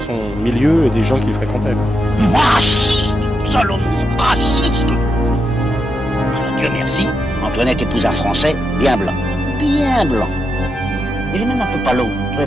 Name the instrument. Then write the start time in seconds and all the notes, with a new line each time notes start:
pipe organ
0.06 G#1 G#2
0.27 C4 D#4
0.51 D#3
0.73 C4 D#4
0.95 D#4
1.17 C4 D#4
1.40 G#3
1.64 C4 D#4
1.84 D#1 D#2 G#4
2.08 C4 D#4
2.31 D#3
2.54 C4 D#4
2.97 C4 D#4
3.19 G#3
3.41 C4 D#4
3.62 A#1 A#2 G4
3.85 C#4 D#4
4.07 D#3
4.29 C#4 D#4
4.50 G4
4.72 C#4 D#4
4.93 A#3
5.01 G#4
5.09 G4
5.14 C#4 D#4
5.18 F4
5.27 G4
5.35 C2 C3 G#4
5.56 C4 D#4
5.80 C4
6.02 C4 D#4
6.24 C5
6.47 C4 D#4
6.69 D#3
6.91 C4 D#4
7.12 F1 F2 D5
7.35 D4 G#4
7.56 D3
7.79 D4 G#4
8.23 D4 G#4
8.46 F3
8.70 D4 G#4
8.92 F#1 F#2 A5
9.15 C4 C5
9.37 D#3
9.59 C4 C5
10.03 C4 C5
10.25 C3
10.47 C4 C5
10.69 G1 G2 G5
10.92 B3 G4
11.14 D3
11.36 B3 G4
11.80 B3 G4
12.03 G3
12.25 B3 G4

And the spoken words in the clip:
son milieu et des gens qu'il fréquentait. Raciste Salomon Raciste Enfin, Dieu merci, Antoinette épouse un Français bien blanc. Bien blanc. Il est même un peu palo, tu trouvez